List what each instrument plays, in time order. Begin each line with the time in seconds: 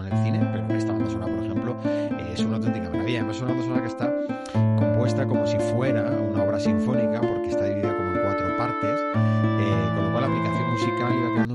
0.11 nylon-string guitar A2
0.41 nylon-string guitar C4
0.70 nylon-string guitar E4
1.00 nylon-string guitar C4
1.27 nylon-string guitar E4
1.56 nylon-string guitar C4
1.85 nylon-string guitar D4
2.11 nylon-string guitar C4
2.39 nylon-string guitar A3
2.66 nylon-string guitar C4
2.94 nylon-string guitar E4
3.20 nylon-string guitar C4
3.48 nylon-string guitar E4
3.75 nylon-string guitar C4
4.02 nylon-string guitar D4
4.29 nylon-string guitar C4
4.54 nylon-string guitar A2
4.81 nylon-string guitar D4
5.07 nylon-string guitar F4
5.34 nylon-string guitar D4
5.59 nylon-string guitar F4
5.87 nylon-string guitar D4
6.12 nylon-string guitar E4
6.37 nylon-string guitar D4
6.65 nylon-string guitar A3
6.93 nylon-string guitar D4
7.22 nylon-string guitar F4
7.52 nylon-string guitar D4
7.83 nylon-string guitar F4, oboe A4
8.15 nylon-string guitar D4
8.48 nylon-string guitar E4
8.82 nylon-string guitar D4
9.14 nylon-string guitar A2, oboe D5
9.43 nylon-string guitar E4
9.72 nylon-string guitar E3
10.00 nylon-string guitar E4
10.27 nylon-string guitar E3, oboe C5
10.55 nylon-string guitar E4
10.81 nylon-string guitar F4
11.10 nylon-string guitar E4
11.37 nylon-string guitar A3, oboe G4